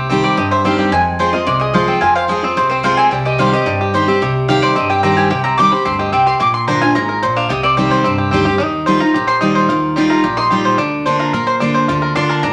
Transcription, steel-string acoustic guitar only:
0.00 0.35 C3 medium
0.10 0.36 D#3 medium
0.10 0.37 G3 medium
0.10 0.37 C4 medium
0.10 0.37 G4 loud
0.37 0.90 G2 medium
0.64 0.91 D#3 medium
0.64 0.91 G3 medium
0.64 0.91 C4 medium
0.64 0.92 G4 medium
0.92 1.44 F2 medium
1.19 1.33 F3 medium
1.19 1.33 G#3 loud
1.19 1.33 C4 medium
1.19 1.32 F4 loud
1.33 1.47 C4 medium
1.33 1.46 F4 medium
1.46 1.99 C3 loud
1.74 2.00 F3 medium
1.74 2.01 G#3 medium
1.74 2.01 C4 medium
1.74 2.01 F4 loud
2.01 2.54 F2 medium
2.28 2.42 F3 medium
2.28 2.43 G#3 loud
2.28 2.43 C4 loud
2.28 2.42 F4 loud
2.43 2.57 C4 medium
2.43 2.56 F4 medium
2.57 3.09 C3 loud
2.83 3.10 F3 medium
2.83 3.10 G#3 loud
2.83 3.10 C4 loud
2.83 3.11 F4 loud
3.11 3.64 C3 medium
3.38 3.52 D#3 medium
3.38 3.52 G3 loud
3.38 3.53 C4 loud
3.38 3.51 G4 loud
3.52 3.67 C4 soft
3.52 3.66 G4 medium
3.66 4.18 G2 medium
3.94 4.07 D#3 medium
3.94 4.07 G3 medium
3.94 4.08 C4 medium
3.94 4.06 G4 loud
4.08 4.22 C4 soft
4.08 4.21 G4 medium
4.22 4.74 C3 medium
4.48 4.75 D#3 medium
4.48 4.75 G3 medium
4.48 4.75 C4 loud
4.48 4.75 G4 loud
4.76 5.28 G2 medium
5.04 5.30 D#3 medium
5.04 5.30 G3 medium
5.04 5.30 C4 loud
5.04 5.30 G4 medium
5.31 5.83 C3 medium
5.59 5.72 D#3 medium
5.59 5.72 G3 medium
5.59 5.72 C4 medium
5.59 5.71 G4 loud
5.72 5.86 C4 medium
5.72 5.85 G4 medium
5.85 6.12 G2 loud
6.13 6.39 C3 medium
6.40 6.93 A#2 medium
6.68 6.81 D3 medium
6.68 6.81 A#3 loud
6.68 6.82 D4 medium
6.68 6.80 F4 loud
6.82 6.96 D4 medium
6.82 6.95 F4 medium
6.96 7.22 G#2 loud
7.23 7.49 A#2 medium
7.50 8.02 C3 loud
7.77 8.03 D#3 loud
7.77 8.04 G3 loud
7.77 8.04 C4 loud
7.77 8.04 G4 loud
8.05 8.57 G2 medium
8.33 8.46 D#3 medium
8.33 8.46 G3 medium
8.33 8.46 C4 loud
8.33 8.45 G4 loud
8.47 8.60 C4 medium
8.47 8.60 G4 medium
8.60 8.86 D#3 medium
8.87 9.00 D#3 medium
8.87 9.01 G3 medium
8.87 9.01 D#4 loud
8.87 9.00 F4 loud
9.01 9.15 D#4 soft
9.01 9.14 F4 medium
9.16 9.67 A#2 medium
9.41 9.68 D#3 medium
9.41 9.68 G3 medium
9.41 9.68 D#4 loud
9.41 9.69 F4 medium
9.70 9.96 D#3 medium
9.97 10.23 D#3 medium
9.97 10.23 G3 medium
9.97 10.23 D#4 loud
9.97 10.24 F4 loud
10.24 10.76 A#2 medium
10.51 10.77 D#3 medium
10.51 10.78 G3 medium
10.51 10.78 D#4 medium
10.51 10.78 F4 loud
10.79 11.05 D3 medium
11.06 11.32 D3 medium
11.06 11.33 A#3 medium
11.06 11.33 D4 loud
11.06 11.33 F4 medium
11.34 11.60 A#3 medium
11.61 11.87 D3 medium
11.61 11.88 A#3 medium
11.61 11.88 D4 loud
11.61 11.88 F4 medium
11.89 12.14 D3 medium
12.15 12.42 D3 medium
12.15 12.42 A#3 medium
12.15 12.43 D4 medium
12.15 12.43 F4 loud
12.43 12.53 G#2 medium

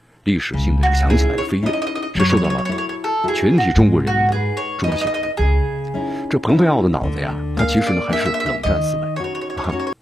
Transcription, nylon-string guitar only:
0.53 1.06 C#3 medium
1.06 1.50 C#4 soft
1.06 1.51 D#4 soft
1.06 1.51 E4 soft
1.62 2.06 C#4 soft
1.62 2.06 D#4 soft
1.62 2.06 E4 soft
2.16 2.68 F#3 soft
2.69 3.12 E4 soft
2.69 3.13 F#4 soft
2.69 3.12 A4 soft
3.24 3.67 E4 soft
3.24 3.67 F#4 soft
3.24 3.67 A4 medium
3.79 4.30 G#3 medium
4.32 4.75 D#4 soft
4.32 4.75 G#4 soft
4.32 4.76 B4 soft
4.86 5.29 D#4 soft
4.86 5.30 G#4 soft
4.86 5.30 B4 soft
5.41 5.93 C#3 soft
5.94 6.37 C#4 soft
5.94 6.38 D#4 soft
5.94 6.38 E4 soft
6.49 6.92 C#4 soft
6.49 6.92 D#4 soft
6.49 6.92 E4 soft
7.03 7.56 D3 medium
7.57 8.00 A#3 soft
7.57 8.01 D4 soft
7.57 8.01 G#4 soft
8.09 8.53 A#3 soft
8.09 8.54 D4 soft
8.09 8.55 G#4 soft
8.65 9.17 D#3 soft
9.19 9.62 C#4 soft
9.19 9.62 D#4 soft
9.19 9.63 F#4 soft
9.72 9.93 C#4 soft
9.72 9.93 D#4 soft
9.72 9.93 F#4 medium

